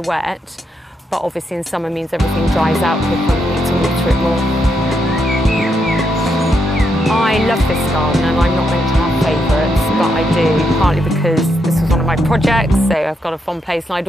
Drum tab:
CC |----------------|----------------|----------------|----------------|
HH |x---x---x---x---|x-x-x-x-x-x-x-x-|x-x-x-x-x-x-x-x-|x-x-x-x-x-x-x-x-|
TB |----------------|----------------|----------------|----x-------x---|
SD |----------------|----r-------r---|----r-------r---|----o-------o---|
BD |----------------|o-o-----o-----o-|--o-----o-------|o-o-----o-----o-|

CC |----------------|x---------------|
HH |x-x-x-x-x-x-----|--x-x-x-x-x-x-x-|
TB |----x-----------|----x-------x---|
SD |----o-------oooo|----o-------o---|
BD |--o---o-o-------|o-------o-----o-|